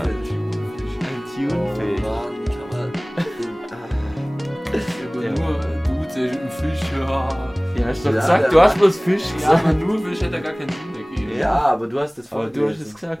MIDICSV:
0, 0, Header, 1, 6, 480
1, 0, Start_track
1, 0, Tempo, 967742
1, 21, Time_signature, 4, 2, 24, 8
1, 5761, End_track
2, 0, Start_track
2, 0, Title_t, "String machine"
2, 0, Program_c, 0, 50
2, 0, Note_on_c, 0, 87, 89
2, 22, Note_on_c, 0, 68, 82
2, 22, Note_on_c, 0, 83, 74
2, 741, Note_on_c, 0, 78, 71
2, 1920, Note_off_c, 0, 87, 0
2, 1922, Note_off_c, 0, 68, 0
2, 1929, Note_off_c, 0, 78, 0
2, 1940, Note_on_c, 0, 87, 91
2, 1941, Note_on_c, 0, 73, 83
2, 1941, Note_on_c, 0, 77, 75
2, 2882, Note_off_c, 0, 83, 0
2, 2891, Note_off_c, 0, 73, 0
2, 2901, Note_on_c, 0, 73, 84
2, 3842, Note_off_c, 0, 77, 0
2, 3851, Note_off_c, 0, 73, 0
2, 3861, Note_on_c, 0, 83, 74
2, 3862, Note_on_c, 0, 68, 84
2, 4561, Note_off_c, 0, 87, 0
2, 4583, Note_on_c, 0, 87, 87
2, 5761, Note_off_c, 0, 68, 0
2, 5761, Note_off_c, 0, 83, 0
2, 5761, Note_off_c, 0, 87, 0
2, 5761, End_track
3, 0, Start_track
3, 0, Title_t, "Lead electric guitar"
3, 0, Program_c, 1, 29
3, 23, Note_on_c, 1, 66, 92
3, 498, Note_off_c, 1, 66, 0
3, 504, Note_on_c, 1, 66, 87
3, 836, Note_off_c, 1, 66, 0
3, 836, Note_on_c, 1, 65, 87
3, 980, Note_on_c, 1, 68, 87
3, 997, Note_off_c, 1, 65, 0
3, 1460, Note_on_c, 1, 66, 73
3, 1475, Note_off_c, 1, 68, 0
3, 1703, Note_off_c, 1, 66, 0
3, 1703, Note_on_c, 1, 65, 73
3, 1808, Note_off_c, 1, 65, 0
3, 2180, Note_on_c, 1, 71, 94
3, 2488, Note_off_c, 1, 71, 0
3, 2488, Note_on_c, 1, 70, 94
3, 2641, Note_off_c, 1, 70, 0
3, 2659, Note_on_c, 1, 73, 97
3, 2883, Note_off_c, 1, 73, 0
3, 2903, Note_on_c, 1, 75, 106
3, 3125, Note_off_c, 1, 75, 0
3, 3140, Note_on_c, 1, 73, 104
3, 3621, Note_on_c, 1, 70, 87
3, 3635, Note_off_c, 1, 73, 0
3, 3844, Note_off_c, 1, 70, 0
3, 3861, Note_on_c, 1, 66, 93
3, 4321, Note_off_c, 1, 66, 0
3, 4341, Note_on_c, 1, 66, 86
3, 4801, Note_off_c, 1, 66, 0
3, 4819, Note_on_c, 1, 68, 90
3, 5301, Note_off_c, 1, 68, 0
3, 5303, Note_on_c, 1, 66, 74
3, 5649, Note_off_c, 1, 66, 0
3, 5761, End_track
4, 0, Start_track
4, 0, Title_t, "Tine electric piano"
4, 0, Program_c, 2, 4
4, 0, Control_c, 2, 64, 127
4, 12, Note_on_c, 2, 58, 73
4, 17, Note_on_c, 2, 59, 65
4, 23, Note_on_c, 2, 63, 66
4, 27, Control_c, 2, 64, 0
4, 27, Note_on_c, 2, 66, 81
4, 126, Control_c, 2, 64, 127
4, 692, Note_off_c, 2, 58, 0
4, 694, Note_off_c, 2, 59, 0
4, 697, Note_off_c, 2, 63, 0
4, 699, Note_off_c, 2, 66, 0
4, 733, Note_on_c, 2, 56, 89
4, 738, Note_on_c, 2, 61, 83
4, 743, Note_on_c, 2, 63, 81
4, 747, Control_c, 2, 64, 0
4, 748, Note_on_c, 2, 66, 100
4, 829, Control_c, 2, 64, 127
4, 1892, Note_off_c, 2, 56, 0
4, 1894, Note_off_c, 2, 61, 0
4, 1897, Note_off_c, 2, 63, 0
4, 1899, Note_off_c, 2, 66, 0
4, 1934, Note_on_c, 2, 53, 75
4, 1939, Note_on_c, 2, 56, 67
4, 1944, Note_on_c, 2, 59, 68
4, 1948, Control_c, 2, 64, 0
4, 1949, Note_on_c, 2, 63, 83
4, 2026, Control_c, 2, 64, 127
4, 2852, Note_off_c, 2, 53, 0
4, 2855, Note_off_c, 2, 56, 0
4, 2857, Note_off_c, 2, 59, 0
4, 2860, Note_off_c, 2, 63, 0
4, 2894, Note_on_c, 2, 54, 74
4, 2900, Note_on_c, 2, 58, 67
4, 2904, Note_on_c, 2, 61, 70
4, 2908, Control_c, 2, 64, 0
4, 2909, Note_on_c, 2, 65, 84
4, 2986, Control_c, 2, 64, 127
4, 3813, Note_off_c, 2, 54, 0
4, 3815, Note_off_c, 2, 58, 0
4, 3818, Note_off_c, 2, 61, 0
4, 3820, Note_off_c, 2, 65, 0
4, 3852, Note_on_c, 2, 58, 74
4, 3858, Note_on_c, 2, 59, 70
4, 3862, Note_on_c, 2, 63, 68
4, 3867, Note_on_c, 2, 66, 81
4, 3868, Control_c, 2, 64, 0
4, 3952, Control_c, 2, 64, 127
4, 4531, Note_off_c, 2, 58, 0
4, 4534, Note_off_c, 2, 59, 0
4, 4537, Note_off_c, 2, 63, 0
4, 4539, Note_off_c, 2, 66, 0
4, 4571, Note_on_c, 2, 56, 89
4, 4576, Note_on_c, 2, 61, 82
4, 4581, Note_on_c, 2, 63, 81
4, 4586, Note_on_c, 2, 66, 99
4, 4587, Control_c, 2, 64, 0
4, 4679, Control_c, 2, 64, 127
4, 5731, Note_off_c, 2, 56, 0
4, 5733, Note_off_c, 2, 61, 0
4, 5736, Note_off_c, 2, 63, 0
4, 5739, Note_off_c, 2, 66, 0
4, 5761, End_track
5, 0, Start_track
5, 0, Title_t, "Analog synth bass"
5, 0, Program_c, 3, 38
5, 23, Note_on_c, 3, 32, 94
5, 123, Note_off_c, 3, 32, 0
5, 148, Note_on_c, 3, 44, 97
5, 336, Note_off_c, 3, 44, 0
5, 388, Note_on_c, 3, 32, 80
5, 478, Note_off_c, 3, 32, 0
5, 741, Note_on_c, 3, 35, 101
5, 934, Note_off_c, 3, 35, 0
5, 979, Note_on_c, 3, 35, 84
5, 1081, Note_off_c, 3, 35, 0
5, 1349, Note_on_c, 3, 47, 77
5, 1438, Note_off_c, 3, 47, 0
5, 1940, Note_on_c, 3, 37, 92
5, 2041, Note_off_c, 3, 37, 0
5, 2068, Note_on_c, 3, 49, 93
5, 2256, Note_off_c, 3, 49, 0
5, 2309, Note_on_c, 3, 37, 78
5, 2398, Note_off_c, 3, 37, 0
5, 2661, Note_on_c, 3, 39, 103
5, 2986, Note_off_c, 3, 39, 0
5, 3268, Note_on_c, 3, 39, 81
5, 3622, Note_on_c, 3, 34, 99
5, 3629, Note_off_c, 3, 39, 0
5, 3722, Note_off_c, 3, 34, 0
5, 3748, Note_on_c, 3, 42, 93
5, 3838, Note_off_c, 3, 42, 0
5, 3858, Note_on_c, 3, 32, 96
5, 3961, Note_off_c, 3, 32, 0
5, 3989, Note_on_c, 3, 44, 96
5, 4176, Note_off_c, 3, 44, 0
5, 4228, Note_on_c, 3, 32, 82
5, 4318, Note_off_c, 3, 32, 0
5, 4581, Note_on_c, 3, 35, 102
5, 4774, Note_off_c, 3, 35, 0
5, 5064, Note_on_c, 3, 47, 95
5, 5163, Note_off_c, 3, 47, 0
5, 5537, Note_on_c, 3, 44, 89
5, 5640, Note_off_c, 3, 44, 0
5, 5668, Note_on_c, 3, 32, 83
5, 5758, Note_off_c, 3, 32, 0
5, 5761, End_track
6, 0, Start_track
6, 0, Title_t, "Drums"
6, 21, Note_on_c, 9, 42, 51
6, 24, Note_on_c, 9, 36, 105
6, 70, Note_off_c, 9, 42, 0
6, 73, Note_off_c, 9, 36, 0
6, 148, Note_on_c, 9, 42, 26
6, 198, Note_off_c, 9, 42, 0
6, 260, Note_on_c, 9, 42, 93
6, 310, Note_off_c, 9, 42, 0
6, 389, Note_on_c, 9, 42, 54
6, 438, Note_off_c, 9, 42, 0
6, 500, Note_on_c, 9, 38, 115
6, 500, Note_on_c, 9, 42, 52
6, 550, Note_off_c, 9, 38, 0
6, 550, Note_off_c, 9, 42, 0
6, 629, Note_on_c, 9, 42, 27
6, 678, Note_off_c, 9, 42, 0
6, 742, Note_on_c, 9, 42, 88
6, 791, Note_off_c, 9, 42, 0
6, 869, Note_on_c, 9, 42, 51
6, 919, Note_off_c, 9, 42, 0
6, 979, Note_on_c, 9, 36, 104
6, 981, Note_on_c, 9, 42, 53
6, 1029, Note_off_c, 9, 36, 0
6, 1031, Note_off_c, 9, 42, 0
6, 1110, Note_on_c, 9, 42, 27
6, 1159, Note_off_c, 9, 42, 0
6, 1222, Note_on_c, 9, 42, 91
6, 1223, Note_on_c, 9, 36, 112
6, 1272, Note_off_c, 9, 42, 0
6, 1273, Note_off_c, 9, 36, 0
6, 1348, Note_on_c, 9, 42, 53
6, 1398, Note_off_c, 9, 42, 0
6, 1461, Note_on_c, 9, 38, 119
6, 1461, Note_on_c, 9, 42, 53
6, 1510, Note_off_c, 9, 38, 0
6, 1510, Note_off_c, 9, 42, 0
6, 1588, Note_on_c, 9, 42, 27
6, 1638, Note_off_c, 9, 42, 0
6, 1700, Note_on_c, 9, 42, 93
6, 1750, Note_off_c, 9, 42, 0
6, 1828, Note_on_c, 9, 42, 51
6, 1878, Note_off_c, 9, 42, 0
6, 1940, Note_on_c, 9, 36, 119
6, 1942, Note_on_c, 9, 42, 51
6, 1990, Note_off_c, 9, 36, 0
6, 1991, Note_off_c, 9, 42, 0
6, 2068, Note_on_c, 9, 42, 26
6, 2118, Note_off_c, 9, 42, 0
6, 2181, Note_on_c, 9, 42, 88
6, 2231, Note_off_c, 9, 42, 0
6, 2308, Note_on_c, 9, 42, 53
6, 2358, Note_off_c, 9, 42, 0
6, 2421, Note_on_c, 9, 38, 117
6, 2421, Note_on_c, 9, 42, 53
6, 2471, Note_off_c, 9, 38, 0
6, 2471, Note_off_c, 9, 42, 0
6, 2549, Note_on_c, 9, 42, 26
6, 2599, Note_off_c, 9, 42, 0
6, 2661, Note_on_c, 9, 42, 85
6, 2710, Note_off_c, 9, 42, 0
6, 2789, Note_on_c, 9, 42, 50
6, 2838, Note_off_c, 9, 42, 0
6, 2901, Note_on_c, 9, 42, 52
6, 2904, Note_on_c, 9, 36, 120
6, 2951, Note_off_c, 9, 42, 0
6, 2954, Note_off_c, 9, 36, 0
6, 3028, Note_on_c, 9, 42, 26
6, 3078, Note_off_c, 9, 42, 0
6, 3140, Note_on_c, 9, 42, 91
6, 3190, Note_off_c, 9, 42, 0
6, 3268, Note_on_c, 9, 42, 53
6, 3318, Note_off_c, 9, 42, 0
6, 3381, Note_on_c, 9, 38, 115
6, 3381, Note_on_c, 9, 42, 52
6, 3431, Note_off_c, 9, 38, 0
6, 3431, Note_off_c, 9, 42, 0
6, 3509, Note_on_c, 9, 42, 27
6, 3559, Note_off_c, 9, 42, 0
6, 3622, Note_on_c, 9, 42, 90
6, 3672, Note_off_c, 9, 42, 0
6, 3750, Note_on_c, 9, 42, 52
6, 3800, Note_off_c, 9, 42, 0
6, 3858, Note_on_c, 9, 36, 112
6, 3863, Note_on_c, 9, 42, 48
6, 3908, Note_off_c, 9, 36, 0
6, 3912, Note_off_c, 9, 42, 0
6, 3990, Note_on_c, 9, 42, 24
6, 4040, Note_off_c, 9, 42, 0
6, 4102, Note_on_c, 9, 42, 87
6, 4151, Note_off_c, 9, 42, 0
6, 4230, Note_on_c, 9, 42, 51
6, 4279, Note_off_c, 9, 42, 0
6, 4343, Note_on_c, 9, 38, 115
6, 4343, Note_on_c, 9, 42, 50
6, 4392, Note_off_c, 9, 38, 0
6, 4392, Note_off_c, 9, 42, 0
6, 4471, Note_on_c, 9, 42, 26
6, 4520, Note_off_c, 9, 42, 0
6, 4582, Note_on_c, 9, 42, 84
6, 4632, Note_off_c, 9, 42, 0
6, 4709, Note_on_c, 9, 42, 50
6, 4759, Note_off_c, 9, 42, 0
6, 4818, Note_on_c, 9, 36, 118
6, 4822, Note_on_c, 9, 42, 51
6, 4868, Note_off_c, 9, 36, 0
6, 4871, Note_off_c, 9, 42, 0
6, 4949, Note_on_c, 9, 42, 25
6, 4998, Note_off_c, 9, 42, 0
6, 5060, Note_on_c, 9, 42, 85
6, 5063, Note_on_c, 9, 36, 96
6, 5110, Note_off_c, 9, 42, 0
6, 5113, Note_off_c, 9, 36, 0
6, 5187, Note_on_c, 9, 42, 49
6, 5237, Note_off_c, 9, 42, 0
6, 5300, Note_on_c, 9, 38, 118
6, 5300, Note_on_c, 9, 42, 50
6, 5350, Note_off_c, 9, 38, 0
6, 5350, Note_off_c, 9, 42, 0
6, 5428, Note_on_c, 9, 42, 26
6, 5477, Note_off_c, 9, 42, 0
6, 5537, Note_on_c, 9, 36, 59
6, 5541, Note_on_c, 9, 42, 85
6, 5587, Note_off_c, 9, 36, 0
6, 5590, Note_off_c, 9, 42, 0
6, 5667, Note_on_c, 9, 42, 50
6, 5717, Note_off_c, 9, 42, 0
6, 5761, End_track
0, 0, End_of_file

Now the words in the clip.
Thunfisch. Thunfisch. Ein Oh Thunfisch. Mann, wie kann man den. Ah. Aber Der nur du, der ein Fisch. Ja, Ja, hast du doch Ja, gesagt, du hast war- bloß Fisch ja aber gesagt. nur Fisch hätte ja gar keinen Sinn ergeben. Ja, aber du hast es es gesagt.